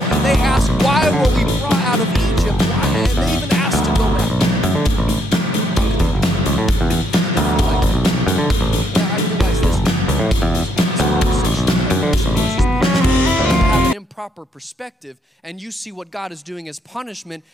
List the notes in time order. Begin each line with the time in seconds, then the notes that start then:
0.11 D2 D3 A3 B3, closed hi-hat
0.33 D3 A3 B3, kick, closed hi-hat
0.56 A1 D3 A3, kick, closed hi-hat
0.69 B1
0.79 D3 A3, snare, closed hi-hat
1.02 F#2 D3 A3, closed hi-hat
1.13 D3
1.24 D3 A3, kick, closed hi-hat
1.36 A1
1.47 D3 A3, closed hi-hat
1.69 D3 A3, snare, closed hi-hat
1.92 D3 A3, closed hi-hat
2.15 A1 A2 E3 A3, kick, closed hi-hat
2.37 E2 A2 E3, kick, closed hi-hat
2.48 F#1
2.59 A2 E3, snare, closed hi-hat
2.83 C#2 A2 E3, closed hi-hat
2.94 A2
3.05 A2 E3, kick, closed hi-hat
3.17 E2
3.27 A2 E3, closed hi-hat
3.51 A2 E3, snare, closed hi-hat
3.73 D2 D3 A3 B3, closed hi-hat
3.94 D3 A3 B3, kick, closed hi-hat
4.18 A1 D3 A3, closed hi-hat
4.30 B1
4.40 D3 A3, snare, closed hi-hat
4.63 F#2 D3 A3, closed hi-hat
4.75 D3
4.85 D3 A3, kick, closed hi-hat
4.98 A1
5.08 D3 A3, closed hi-hat
5.31 D3 A3, snare, closed hi-hat
5.54 D3 A3, closed hi-hat
5.76 A1 A2 E3 A3, kick, closed hi-hat
5.99 E2 A2 E3, kick, closed hi-hat
6.13 F#1
6.22 A2 E3, snare, closed hi-hat
6.45 C#2 A2 E3, closed hi-hat
6.58 A2
6.68 A2 E3, kick, closed hi-hat
6.81 E2
6.90 A2 E3, closed hi-hat
7.13 A2 E3, snare, closed hi-hat
7.36 D2 D3 A3 B3, closed hi-hat
7.58 D3 A3 B3, kick, closed hi-hat
7.81 A1 D3 A3, kick, closed hi-hat
7.94 B1
8.05 D3 A3, snare, closed hi-hat
8.26 F#2 D3 A3, closed hi-hat
8.38 D3
8.50 D3 A3, kick, closed hi-hat
8.61 A1
8.73 D3 A3, closed hi-hat
8.95 D3 A3, snare, closed hi-hat
9.18 D3 A3, closed hi-hat
9.39 A1 A2 E3 A3, kick, closed hi-hat
9.62 E2 A2 E3, kick, closed hi-hat
9.74 F#1
9.85 A2 E3, snare, closed hi-hat
10.08 C#2 A2 E3, closed hi-hat
10.19 A2
10.30 A2 E3, kick, closed hi-hat
10.42 E2
10.54 A2 E3, closed hi-hat
10.76 A2 E3, snare, closed hi-hat
10.98 D2 D3 F#3 B3, closed hi-hat
11.20 D3 F#3 B3, kick, closed hi-hat
11.44 A1 D3 F#3, closed hi-hat
11.57 B1
11.67 D3 F#3, snare, closed hi-hat
11.90 F#2 D3 F#3, closed hi-hat
12.03 D3
12.13 D3 F#3, kick, closed hi-hat
12.26 A1
12.35 D3 F#3 A3, closed hi-hat
12.57 D3 F#3 B3, kick
12.80 D3 F#3 C#4, snare
12.94 snare
13.00 F1 F2 C3 F3 C4, crash
13.05 kick
13.26 F2 C3 E4, closed hi-hat
13.39 D2
13.47 F2 C3 F4, snare, closed hi-hat
13.61 kick
13.72 F1 F2 C3 F3, closed hi-hat
13.84 closed hi-hat